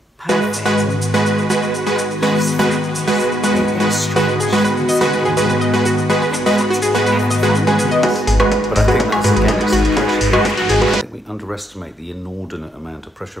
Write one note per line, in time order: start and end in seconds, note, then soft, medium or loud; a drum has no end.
0.29 7.99 G#2 medium
0.29 7.99 D#3 medium
0.29 0.47 G#3 medium
0.29 7.99 B3 medium
0.29 0.47 F#4 medium
0.29 7.99 F#4 medium
0.29 0.47 B4 medium
0.29 cabasa soft
0.42 cabasa soft
0.53 cabasa medium
0.66 0.76 G#3 loud
0.66 0.76 F#4 medium
0.66 0.76 B4 loud
0.66 cabasa soft
0.78 cabasa soft
0.90 cabasa soft
1.02 cabasa medium
1.14 1.47 G#3 medium
1.14 1.47 F#4 medium
1.14 1.47 B4 loud
1.14 cabasa soft
1.26 cabasa soft
1.38 cabasa soft
1.50 1.84 G#3 medium
1.50 1.84 F#4 medium
1.50 1.84 B4 medium
1.50 cabasa medium
1.63 cabasa soft
1.74 cabasa soft
1.87 1.97 G#3 medium
1.87 1.97 F#4 medium
1.87 1.97 B4 medium
1.87 cabasa soft
1.99 cabasa medium
2.11 cabasa soft
2.23 2.40 G#3 medium
2.23 2.40 F#4 medium
2.23 2.40 B4 medium
2.23 cabasa soft
2.35 cabasa soft
2.47 cabasa medium
2.59 2.70 G#3 loud
2.59 2.70 F#4 medium
2.59 2.70 B4 loud
2.59 cabasa soft
2.71 cabasa soft
2.84 cabasa soft
2.95 cabasa medium
3.08 3.41 G#3 medium
3.08 3.41 F#4 medium
3.08 3.41 B4 loud
3.08 cabasa soft
3.20 cabasa soft
3.32 cabasa soft
3.44 3.77 G#3 medium
3.44 3.77 F#4 medium
3.44 3.77 B4 medium
3.44 cabasa medium
3.56 cabasa soft
3.68 cabasa soft
3.80 3.91 G#3 medium
3.80 3.91 F#4 medium
3.80 3.91 B4 medium
3.80 cabasa soft
3.92 cabasa medium
4.04 cabasa soft
4.16 4.34 G#3 medium
4.16 4.19 F#4 medium
4.16 4.34 F#4 medium
4.16 4.34 B4 medium
4.16 cabasa soft
4.29 cabasa soft
4.40 4.43 G#4 medium
4.40 cabasa medium
4.53 4.63 G#3 medium
4.53 4.63 F#4 medium
4.53 4.63 B4 loud
4.53 cabasa soft
4.64 4.67 B4 medium
4.64 cabasa soft
4.77 cabasa soft
4.89 4.93 D#5 medium
4.89 cabasa medium
5.01 5.34 G#3 medium
5.01 5.34 F#4 medium
5.01 5.07 F#4 medium
5.01 5.34 B4 loud
5.01 cabasa soft
5.13 cabasa soft
5.25 5.32 G#4 medium
5.25 cabasa soft
5.37 5.71 G#3 medium
5.37 5.71 F#4 medium
5.37 5.71 B4 medium
5.37 cabasa medium
5.49 5.54 B4 medium
5.49 cabasa soft
5.61 5.64 D#5 medium
5.61 cabasa soft
5.74 5.84 G#3 medium
5.74 5.84 F#4 medium
5.74 5.84 B4 medium
5.74 cabasa soft
5.85 5.88 F#4 medium
5.85 cabasa medium
5.98 cabasa soft
6.10 6.27 G#3 medium
6.10 6.27 F#4 medium
6.10 6.12 G#4 medium
6.10 6.27 B4 medium
6.10 cabasa soft
6.22 6.28 B4 medium
6.22 cabasa soft
6.34 cabasa medium
6.46 6.57 G#3 medium
6.46 6.57 F#4 medium
6.46 6.57 B4 loud
6.46 6.50 D#5 medium
6.46 cabasa soft
6.58 cabasa soft
6.70 6.73 F#4 medium
6.70 cabasa soft
6.82 6.89 G#4 medium
6.82 cabasa medium
6.95 7.28 G#3 medium
6.95 7.28 F#4 medium
6.95 7.28 B4 loud
6.95 cabasa soft
7.06 7.11 B4 loud
7.06 cabasa soft
7.19 cabasa soft
7.31 7.35 D#5 medium
7.31 cabasa medium
7.43 7.54 G#3 medium
7.43 7.54 F#4 medium
7.43 7.49 G#4 medium
7.43 7.54 B4 medium
7.43 cabasa soft
7.55 cabasa soft
7.67 8.00 G#3 medium
7.67 8.00 F#4 medium
7.67 7.70 G#4 loud
7.67 8.00 B4 medium
7.67 cabasa soft
7.79 7.82 G#5 medium
7.79 cabasa medium
7.91 7.96 D#5 medium
7.91 cabasa soft
8.03 8.21 G#3 medium
8.03 11.01 G#3 medium
8.03 11.01 D#4 medium
8.03 8.06 F#4 medium
8.03 8.21 F#4 medium
8.03 11.01 F#4 medium
8.03 8.21 B4 medium
8.03 11.01 B4 medium
8.03 kick loud
8.03 closed hi-hat medium
8.03 riser medium
8.16 closed hi-hat soft
8.27 8.44 G#1 medium
8.27 8.30 G#4 medium
8.27 open hi-hat medium
8.40 8.50 G#3 loud
8.40 8.50 F#4 medium
8.40 8.50 B4 loud
8.40 closed hi-hat soft
8.40 high woodblock medium
8.52 8.54 B4 medium
8.52 kick loud
8.52 closed hi-hat medium
8.64 closed hi-hat soft
8.76 8.92 G#1 medium
8.76 8.80 D#5 medium
8.76 open hi-hat medium
8.88 9.21 G#3 medium
8.88 8.95 F#4 medium
8.88 9.21 F#4 medium
8.88 9.21 B4 loud
8.88 closed hi-hat soft
9.00 kick loud
9.00 closed hi-hat medium
9.12 9.19 G#4 medium
9.12 closed hi-hat soft
9.12 high woodblock medium
9.24 9.32 G#2 medium
9.24 9.58 G#3 medium
9.24 9.58 F#4 medium
9.24 9.58 B4 medium
9.24 open hi-hat medium
9.37 9.52 G#1 medium
9.37 9.41 B4 medium
9.37 closed hi-hat soft
9.48 9.51 D#5 medium
9.48 kick loud
9.48 closed hi-hat medium
9.61 9.71 G#3 medium
9.61 9.71 F#4 medium
9.61 9.71 B4 medium
9.61 closed hi-hat soft
9.73 9.89 G#1 medium
9.73 9.75 F#4 medium
9.73 open hi-hat medium
9.85 closed hi-hat soft
9.97 10.14 G#3 medium
9.97 10.14 F#4 medium
9.97 9.99 G#4 medium
9.97 10.14 B4 medium
9.97 kick loud
9.97 closed hi-hat medium
10.09 10.15 B4 medium
10.09 closed hi-hat soft
10.21 10.37 G#1 medium
10.21 open hi-hat loud
10.33 10.44 G#3 loud
10.33 10.44 F#4 medium
10.33 10.44 B4 loud
10.33 10.38 D#5 medium
10.33 closed hi-hat soft
10.33 high woodblock medium
10.45 kick loud
10.45 closed hi-hat medium
10.57 10.60 F#4 loud
10.57 closed hi-hat soft
10.69 10.85 G#1 medium
10.69 10.76 G#4 medium
10.69 open hi-hat medium
10.82 11.01 G#3 medium
10.82 11.01 F#4 medium
10.82 11.01 B4 loud
10.82 closed hi-hat soft
10.93 10.98 B4 loud
10.93 kick loud
10.93 closed hi-hat medium